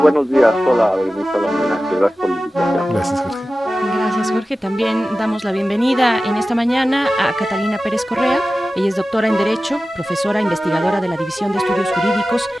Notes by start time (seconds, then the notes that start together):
Already playing: F#3
0.32 F#3 D4
0.53 F#4
0.70 D4
0.90 D4
1.08 E4
1.15 D4
1.22 E4
1.45 A3 D4
1.82 D4
2.02 E4
2.18 F#4
2.55 F3 C#4
2.75 F4
2.92 C#4
3.29 B3
3.49 C#4
3.65 A3 F#4
4.63 A4
4.80 E4 C#5
5.02 D5
5.20 E5
5.25 D5
5.33 E5
5.56 C#5
5.77 B4
5.91 F#4 A4
6.29 G#4
6.50 A4
6.68 B4
6.87 A4
7.04 A4 C#5
7.24 D5
7.41 E5
7.78 C#5
7.96 B4
8.16 F4 C#5
8.53 C#5
8.74 B4
8.92 C#5
9.12 A4
9.29 E4 C#5
9.49 D5
9.70 E5
10.06 C#5
10.27 B4
10.44 D#4 A#4
10.57 A#4
10.70 A#4
10.81 G#4
11.01 A#4
11.17 C5
11.38 G#4
11.55 F#4 B4
11.74 C#5
11.91 B4 F5
12.30 C#5
12.50 B4